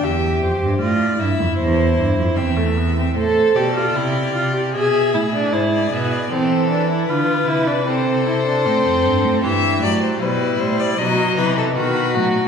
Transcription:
<<
  \new Staff \with { instrumentName = "Violin" } { \time 4/4 \key c \major \tempo 4 = 77 e''8 c''8 d''8 e''8 c''4 e''4 | \key a \minor c''8 d''4. e''4 c''16 d''16 e''16 d''16 | c''8 b'4. a'2 | e''8 d''16 c''16 b'8 c''16 d''16 dis''8 b'16 a'16 b'8 fis'8 | }
  \new Staff \with { instrumentName = "Violin" } { \time 4/4 \key c \major r1 | \key a \minor a'4 g'4 gis'2 | a'4 b'4 c''2 | g'4 e'4 dis'4 fis'4 | }
  \new Staff \with { instrumentName = "Viola" } { \time 4/4 \key c \major g'4 f'8 e'4. c'16 a16 b16 c'16 | \key a \minor a'8 g'16 f'16 e'8 f'16 g'16 gis'8 e'16 d'16 e'8 b8 | c'8 d'16 e'16 f'8 e'16 d'16 c'8 e'16 d'16 c'4 | e8 fis8 g8 g8 fis8 e8 dis8 fis8 | }
  \new Staff \with { instrumentName = "Cello" } { \clef bass \time 4/4 \key c \major e,8 f,16 g,16 a,8 g,16 f,16 e,8 g,16 f,16 e,4 | \key a \minor a,8 b,8 c8 c8 b,8 a,8 gis,8 b,8 | e4 d8 c4. a,16 f,16 g,16 a,16 | g,8 a,8 b,8 a,8 b,8 c8 b,8 a,8 | }
>>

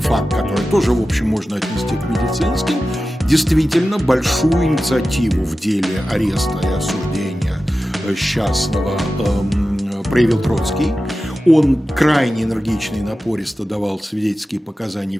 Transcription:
<<
  \new Staff \with { instrumentName = "Tine electric piano" } { \time 4/4 \key b \major \tempo 4 = 114 << { r2. a''16 <fis' b'>16 <d' g' g''>16 <cis' fis'>16~ | <cis' fis'>16 r2. r8. | r1 | r1 |
r2. <a' d''>16 <fis' b'>16 <e' a'>16 <d' g'>16~ | <d' g'>16 r2. r8. | r2 r8 dis''8 fis''8 gis''8 | } \\ { <a b d' fis'>8 <a b d' fis'>4~ <a b d' fis'>16 r2 r16 | <ais cis' dis' fis'>8 <ais cis' dis' fis'>4~ <ais cis' dis' fis'>16 r2 r16 | <ais cis' dis' fis'>8 <ais cis' dis' fis'>4~ <ais cis' dis' fis'>16 r2 r16 | <a b d' fis'>8 <a b d' fis'>4~ <a b d' fis'>16 r2 r16 |
<a b d' fis'>8 <a b d' fis'>4~ <a b d' fis'>16 r2 r16 | <ais cis' d' dis' fis'>4~ <ais cis' d' dis' fis'>16 r4 r16 <ais cis' dis' fis'>4 r8 | <ais cis' dis' fis'>4~ <ais cis' dis' fis'>16 r4 r16 <ais cis' dis' fis'>4 r8 | } >> }
  \new Staff \with { instrumentName = "Slap bass" } { \clef bass \time 4/4 \key b \major g,,8 r16 g,16 g,,8 b,,8 d,8 r8. b,,16 g,,16 a,,16 | b,,8 r16 b,,16 r16 b,,16 b,8 b,,8 cis,8 b,16 r16 b,,16 ais,,16 | b,,8 r16 b,16 b,,8 cis,8 dis,8 r8. b,,16 fis,,16 e,,16 | g,,8 r16 g,,16 r16 g,,16 g,8 g,,8 b,,8 g,16 r16 g,,16 fis,,16 |
g,,8 r16 g,16 g,,8 b,,8 cis,8 r8 b,,16 b,,16 r16 g,,16 | b,,8 r16 b,,16 r16 b,,16 b,8 b,,8 cis,8 b,16 r16 b,,16 ais,,16 | b,,8 r16 b,16 b,,8 cis,8 dis,8 r8. b,,16 gis,,16 ais,,16 | }
  \new DrumStaff \with { instrumentName = "Drums" } \drummode { \time 4/4 <hh bd>16 hh16 <hh bd>8 <hc hh sn>8 <hho bd>8 <hh bd>8 hh16 hh16 <hc hh sn>8 hh8 | <hh bd>16 hh16 <hh bd>8 <hc hh sn>8 hh8 <hh bd>8 <hh bd>16 hh16 <hc hh sn>8 hh8 | <hh bd>16 hh16 <hh bd>8 <hc hh sn>8 <hh bd>8 <hh bd>8 hh16 hh16 <hc hh sn>8 hh8 | <hh bd>16 hh16 <hh bd>8 <hc hh sn>8 hh8 <hh bd>8 <hh bd>16 hh16 <hc hh sn>8 hh8 |
<hh bd>16 hh16 <hh bd>8 <hc hh sn>8 <hho bd>8 <hh bd>8 hh16 hh16 <hh tommh>8 <hh toml>16 tomfh16 | <hh bd>16 hh16 <hh bd>8 <hc hh sn>8 hh8 <hh bd>8 <hh bd>16 hh16 <hc hh sn>8 hh8 | <hh bd>16 hh16 <hh bd>8 <hc hh sn>8 <hh bd>8 <hh bd>8 hh16 hh16 <hh sn>8 <hh sn>16 sn16 | }
>>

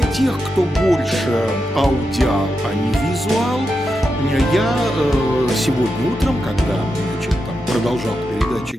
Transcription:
<<
  \new Staff \with { instrumentName = "Grand piano" } { \time 6/8 \key g \mixolydian \tempo 4. = 55 g''4 e''4 d''4 | d''4 f''4 g''16 e''16 d''8 | c''2.~ | c''2 r4 | }
  \new Staff \with { instrumentName = "Nylon-string guitar" } { \time 6/8 \key g \mixolydian g16 g'16 a'16 g'16 d'16 g'16 g16 g'16 a'16 g'16 d'16 g'16 | g16 g'16 a'16 g'16 d'16 g'16 g16 g'16 a'16 g'16 d'16 g'16 | a,16 f'16 a'16 f'16 c'16 f'16 a,16 f'16 a'16 f'16 c'16 f'16 | a,16 f'16 a'16 f'16 c'16 f'16 a,16 f'16 a'16 f'16 c'16 f'16 | }
  \new Staff \with { instrumentName = "Clean electric guitar" } { \time 6/8 \key g \mixolydian <g d' g' a'>8 <d' g' a'>8 <g d' g' a'>8 <g d' g' a'>8 <g d' g' a'>8 <d' g' a'>8 | <g d' g' a'>8 <d' g' a'>8 <g d' g' a'>8 <g d' g' a'>8 <g d' g' a'>8 <d' g' a'>8 | <a, d a c' f' a'>8 <a c' f' a'>8 <a c' f' a'>8 <a, d a c' f' a'>8 <a c' f' a'>8 <a c' f' a'>8 | <a, d a c' f' a'>8 <a c' f' a'>8 <a c' f' a'>8 <a, d a c' f' a'>8 <a c' f' a'>8 <a c' f' a'>8 | }
  \new Staff \with { instrumentName = "String section" } { \clef bass \time 6/8 \key g \mixolydian << { <a d'>2.~ | <a d'>2.~ | <a d'>2.~ | <a d'>2. | } \\ { g2.~ | g2. | f2.~ | f2. | } >> }
  \new Staff \with { instrumentName = "Fingered electric bass" } { \clef bass \time 6/8 \key g \mixolydian g,,2~ g,,8 f,,8 | g,,2~ g,,8 g,,8 | a,,2~ a,,8 g,,8 | a,,2~ a,,8 b,,8 | }
  \new DrumStaff \with { instrumentName = "Drums" } \drummode { \time 6/8 <bd cymr>8 cymr8 <bd cymr>8 <cymr sn>8 cymr8 <bd cymr>8 | <bd cymr>8 cymr8 <bd cymr>8 <cymr sn>8 cymr8 <bd cymr>8 | <bd cymr>8 cymr8 <bd cymr>8 <cymr sn>8 cymr8 <bd cymr>8 | <bd cymr>8 cymr8 <bd cymr>8 <cymr sn>8 cymr8 <bd cymr>8 | }
>>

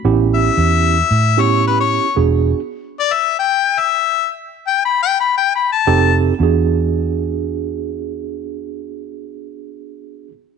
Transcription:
<<
  \new Staff \with { instrumentName = "Harmonica" } { \time 4/4 \key e \mixolydian \tempo 4 = 113 r8 e''2 cis''8 b'16 cis''8. | r4. d''16 e''8 g''8. e''4 | \tuplet 3/2 { r4 g''8 b''8 g''8 b''8 g''8 b''8 a''8~ } a''8 r8 | r1 |
r1 | }
  \new Staff \with { instrumentName = "Tine electric piano" } { \time 4/4 \key e \mixolydian <b cis' e' g'>4. r4 <b cis' e' g'>4. | <b d' fis' gis'>4 r2. | r2. <c' ees' g' a'>4 | <b d' fis' gis'>1~ |
<b d' fis' gis'>1 | }
  \new Staff \with { instrumentName = "Fingered electric bass" } { \clef bass \time 4/4 \key e \mixolydian a,,4 e,4 a,2 | e,,4 r2. | r2. f,,4 | e,1~ |
e,1 | }
>>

